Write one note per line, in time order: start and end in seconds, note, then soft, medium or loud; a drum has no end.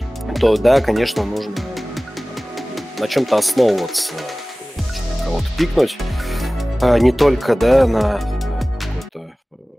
0.00 0.94 A1 medium
0.00 0.23 E3 medium
0.00 0.23 A3 medium
0.00 0.24 B3 medium
0.00 0.24 C#4 medium
0.00 0.94 C#4 loud
0.00 0.94 E4 medium
0.00 0.24 F#4 medium
0.00 0.94 F#4 medium
0.00 0.94 A4 medium
0.00 1.55 A4 medium
0.00 0.32 C#5 loud
0.00 0.94 E5 loud
0.00 1.55 F#5 medium
0.00 1.55 C#6 medium
0.00 riser medium
0.16 closed hi-hat medium
0.24 1.53 E3 medium
0.24 1.54 A3 medium
0.24 1.54 B3 medium
0.24 1.55 C#4 medium
0.24 1.55 F#4 medium
0.36 0.63 C#5 loud
0.36 kick loud
0.36 snare medium
0.36 closed hi-hat medium
0.46 high woodblock medium
0.56 closed hi-hat medium
0.76 kick loud
0.76 snare medium
0.76 closed hi-hat medium
0.96 1.03 A1 medium
0.96 1.05 C#4 loud
0.96 1.05 E4 medium
0.96 1.05 F#4 medium
0.96 1.05 A4 medium
0.96 1.05 E5 loud
0.96 closed hi-hat medium
0.96 high woodblock medium
1.16 kick loud
1.16 snare medium
1.16 closed hi-hat medium
1.36 closed hi-hat medium
1.56 2.35 G#1 loud
1.56 1.84 E3 medium
1.56 1.85 G#3 medium
1.56 1.85 B3 medium
1.56 2.36 B3 medium
1.56 1.85 D#4 medium
1.56 2.36 E4 medium
1.56 2.36 F#4 medium
1.56 1.85 F#4 medium
1.56 3.16 G#4 medium
1.56 2.36 G#4 medium
1.56 2.36 D#5 loud
1.56 3.16 F#5 medium
1.56 1.93 F#5 loud
1.56 3.16 D#6 medium
1.56 kick loud
1.56 snare medium
1.56 closed hi-hat medium
1.77 snare medium
1.77 closed hi-hat medium
1.85 2.34 E3 medium
1.85 2.35 G#3 medium
1.85 2.36 B3 medium
1.85 2.36 D#5 medium
1.89 2.37 F#4 medium
1.97 2.24 F#5 medium
1.97 kick loud
1.97 snare medium
1.97 closed hi-hat medium
2.08 high woodblock medium
2.17 snare medium
2.17 closed hi-hat medium
2.36 3.16 G#1 loud
2.36 2.64 E3 medium
2.36 2.65 G#3 medium
2.36 2.65 B3 medium
2.36 3.16 B3 medium
2.36 2.65 D#4 medium
2.36 3.16 E4 medium
2.36 3.16 F#4 medium
2.36 2.66 F#4 medium
2.36 3.16 G#4 medium
2.36 3.16 D#5 loud
2.36 2.73 F#5 loud
2.36 kick loud
2.36 snare medium
2.36 closed hi-hat medium
2.57 snare medium
2.57 closed hi-hat medium
2.66 3.15 E3 medium
2.66 3.15 G#3 medium
2.66 3.16 B3 medium
2.66 3.17 D#5 medium
2.70 3.17 F#4 medium
2.77 3.05 F#5 medium
2.77 kick loud
2.77 snare medium
2.77 closed hi-hat medium
2.97 snare medium
2.97 closed hi-hat medium
3.17 3.56 B1 loud
3.17 3.45 E3 medium
3.17 3.46 G#3 medium
3.17 3.46 B3 medium
3.17 3.56 B3 medium
3.17 3.46 D#4 medium
3.17 3.56 E4 medium
3.17 3.56 F#4 medium
3.17 3.46 F#4 medium
3.17 3.56 G#4 medium
3.17 4.37 B4 medium
3.17 3.56 D#5 loud
3.17 3.54 F#5 loud
3.17 kick medium
3.17 snare medium
3.17 closed hi-hat medium
3.28 snare medium
3.38 snare medium
3.38 closed hi-hat medium
3.46 3.55 E3 medium
3.46 3.56 G#3 medium
3.46 3.56 B3 medium
3.46 3.57 D#4 medium
3.46 snare medium
3.50 3.57 F#4 medium
3.57 3.96 B1 loud
3.57 3.85 E3 medium
3.57 3.86 G#3 medium
3.57 3.86 B3 medium
3.57 3.97 B3 medium
3.57 3.86 D#4 medium
3.57 3.97 E4 medium
3.57 3.97 F#4 medium
3.57 3.86 F#4 medium
3.57 3.97 G#4 medium
3.57 3.97 D#5 loud
3.57 3.94 F#5 loud
3.57 kick loud
3.57 snare loud
3.57 closed hi-hat medium
3.69 snare medium
3.69 high woodblock medium
3.78 snare loud
3.78 closed hi-hat medium
3.86 3.95 E3 medium
3.86 3.96 G#3 medium
3.86 3.97 B3 medium
3.86 3.97 D#4 medium
3.86 snare medium
3.90 3.98 F#4 medium
3.97 4.16 B1 loud
3.97 4.16 E3 medium
3.97 4.16 G#3 medium
3.97 4.17 B3 loud
3.97 4.17 D#4 medium
3.97 4.17 E4 medium
3.97 4.17 F#4 medium
3.97 4.17 G#4 medium
3.97 4.17 D#5 loud
3.97 4.17 F#5 loud
3.97 kick loud
3.97 snare loud
3.97 closed hi-hat medium
4.09 snare medium
4.17 4.37 B1 loud
4.17 4.36 E3 medium
4.17 4.37 G#3 medium
4.17 4.37 B3 medium
4.17 4.37 B3 loud
4.17 4.37 D#4 medium
4.17 4.37 E4 medium
4.17 4.37 F#4 medium
4.17 4.37 G#4 medium
4.17 4.37 D#5 loud
4.17 4.37 F#5 loud
4.17 snare loud
4.17 closed hi-hat medium
4.17 high woodblock medium
4.29 snare loud
4.38 snare medium
4.49 snare medium
4.59 mid tom medium
4.69 mid tom medium
4.79 5.75 E1 loud
4.79 6.38 G#3 medium
4.79 5.77 B3 loud
4.79 5.77 E4 medium
4.79 5.77 F#4 medium
4.79 9.09 F#4 medium
4.79 5.77 G#4 medium
4.79 5.77 D#5 loud
4.79 5.15 E5 loud
4.79 kick loud
4.79 closed hi-hat medium
4.79 crash loud
4.79 downlifter medium
4.89 high woodblock medium
4.99 closed hi-hat medium
5.19 5.46 E5 loud
5.19 closed hi-hat medium
5.39 kick loud
5.39 closed hi-hat medium
5.59 clap loud
5.59 closed hi-hat medium
5.79 closed hi-hat medium
6.00 6.08 E1 loud
6.00 6.08 B3 medium
6.00 6.08 E4 medium
6.00 6.08 F#4 medium
6.00 6.08 G#4 medium
6.00 6.08 C#5 loud
6.00 closed hi-hat medium
6.10 6.38 E1 loud
6.10 6.37 B3 medium
6.10 6.37 E4 medium
6.10 6.37 F#4 medium
6.10 6.37 G#4 medium
6.10 6.37 D#5 loud
6.10 kick medium
6.20 open hi-hat medium
6.20 high woodblock medium
6.40 7.36 A1 loud
6.40 7.99 C#3 medium
6.40 7.99 A3 medium
6.40 7.38 C#4 loud
6.40 7.38 E4 medium
6.40 7.38 F#4 medium
6.40 7.38 A4 medium
6.40 6.76 C#5 loud
6.40 7.38 E5 loud
6.40 closed hi-hat medium
6.60 closed hi-hat medium
6.80 7.08 C#5 loud
6.80 closed hi-hat medium
7.00 kick loud
7.00 closed hi-hat medium
7.20 clap loud
7.20 closed hi-hat medium
7.41 closed hi-hat medium
7.61 7.69 A1 loud
7.61 7.69 C#4 loud
7.61 7.69 E4 medium
7.61 7.69 F#4 medium
7.61 7.69 A4 medium
7.61 7.69 C#5 loud
7.61 closed hi-hat medium
7.71 8.02 A1 loud
7.71 7.99 C#4 medium
7.71 7.99 E4 medium
7.71 7.99 F#4 medium
7.71 7.99 A4 medium
7.71 7.99 E5 loud
7.71 high woodblock medium
7.81 kick loud
7.81 open hi-hat medium
7.81 high woodblock medium
8.01 8.97 G#1 loud
8.01 9.09 G#3 medium
8.01 8.99 B3 loud
8.01 8.99 E4 medium
8.01 8.99 F#4 medium
8.01 8.99 G#4 medium
8.01 8.99 D#5 loud
8.01 8.37 F#5 loud
8.01 kick loud
8.01 closed hi-hat medium
8.11 high woodblock medium
8.21 closed hi-hat medium
8.41 8.69 F#5 loud
8.41 closed hi-hat medium
8.61 kick loud
8.61 closed hi-hat medium
8.81 clap loud
8.81 closed hi-hat medium
9.02 closed hi-hat medium